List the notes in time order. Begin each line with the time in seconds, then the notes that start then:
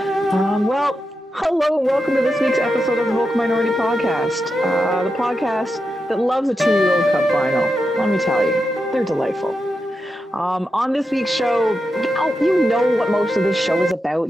Already playing: G4
1.88 C5
2.26 D5
2.47 C5
2.64 A#4
2.78 C5
2.87 C5
2.99 A#4
3.11 G4
3.25 A#4
4.44 C5
4.91 G4
4.99 A#4
5.09 G4
5.17 A#4
5.24 G4
5.32 A#4
5.38 G4
5.47 A#4
5.55 G4
5.65 A#4
5.75 G4
6.60 D5
7.29 C5
7.77 A#4
7.96 C5
8.76 G4
11.06 C5
11.49 A#4
11.92 C5
12.41 C5
12.75 A#4
13.29 C5